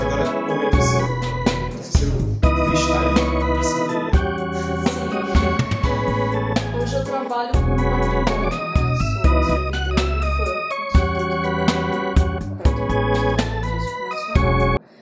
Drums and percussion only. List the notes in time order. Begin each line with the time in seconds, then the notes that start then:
0.00 closed hi-hat
0.24 snare, closed hi-hat
0.48 closed hi-hat
0.73 kick, closed hi-hat
0.98 closed hi-hat
1.22 snare, closed hi-hat
1.46 snare, closed hi-hat
1.71 closed hi-hat
1.95 kick, snare, closed hi-hat
2.19 closed hi-hat
2.43 kick, closed hi-hat
2.68 closed hi-hat
2.92 closed hi-hat
3.16 snare, closed hi-hat
3.40 closed hi-hat
3.64 closed hi-hat
3.89 closed hi-hat
4.13 kick, closed hi-hat
4.38 closed hi-hat
4.62 closed hi-hat
4.86 snare, closed hi-hat
5.10 closed hi-hat
5.35 kick, snare
5.59 mid tom
5.71 floor tom
5.83 kick, closed hi-hat, crash
6.08 closed hi-hat
6.32 closed hi-hat
6.56 snare, closed hi-hat
6.80 closed hi-hat
7.05 closed hi-hat
7.29 closed hi-hat
7.54 kick, closed hi-hat
7.78 closed hi-hat
8.02 closed hi-hat
8.27 snare, closed hi-hat
8.51 snare, closed hi-hat
8.76 kick, closed hi-hat
9.00 closed hi-hat
9.24 kick, closed hi-hat
9.49 closed hi-hat
9.73 snare, closed hi-hat
9.97 snare, closed hi-hat
10.22 closed hi-hat
10.46 closed hi-hat
10.70 closed hi-hat
10.95 kick, closed hi-hat
11.19 closed hi-hat
11.44 closed hi-hat
11.68 snare, closed hi-hat
11.92 closed hi-hat
12.16 kick, closed hi-hat
12.41 closed hi-hat
12.65 kick, closed hi-hat
12.90 closed hi-hat
13.14 snare, closed hi-hat
13.39 snare, closed hi-hat
13.63 closed hi-hat
13.87 closed hi-hat
14.11 closed hi-hat
14.35 kick, closed hi-hat
14.60 closed hi-hat